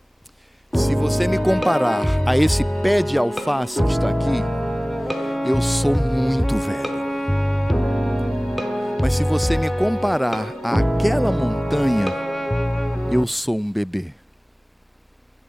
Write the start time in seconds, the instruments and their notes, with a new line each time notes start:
0.73 fingered electric bass G#1, upright piano B2 F#3 G#3, string section F#4 C#5 A#5 B5, kick
0.77 upright piano A#3 C#4, tenor saxophone D#4
1.62 cross-stick
2.04 fingered electric bass F#1, kick
2.47 tenor saxophone G#3, kick
3.37 cross-stick
3.76 fingered electric bass A#1, upright piano C#3 E3 G#3, string section G#4 A#5, kick
3.81 upright piano A#3 D#4
3.89 upright piano E4
4.27 tenor saxophone A#3
5.06 tenor saxophone C4, cross-stick
5.13 tenor saxophone C#4
5.54 fingered electric bass A#1
5.83 tenor saxophone B3
5.95 kick
5.99 tenor saxophone A#3
6.39 tenor saxophone C#4, kick
6.84 tenor saxophone C#4, cross-stick
7.28 fingered electric bass G1
7.70 fingered electric bass G#1, upright piano B2 F#3 G#3, tenor saxophone A#3, string section F#4 C#5 G#5, kick
7.75 upright piano C4 A#4
7.83 upright piano C#4
8.58 tenor saxophone G#3, cross-stick
9.00 fingered electric bass F#1, tenor saxophone B3, kick
9.43 kick
10.33 cross-stick
10.71 upright piano C#3 E3 G#3
10.75 fingered electric bass A#1, upright piano A#3 E4, string section G#4, kick
11.20 tenor saxophone C#4
12.07 cross-stick
12.50 fingered electric bass A#1
12.95 tenor saxophone F#3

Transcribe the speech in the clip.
se você me comparar a esse pé de alface que está aqui, eu sou muito velho. Mas se você me comparar àquela montanha, eu sou um bebê.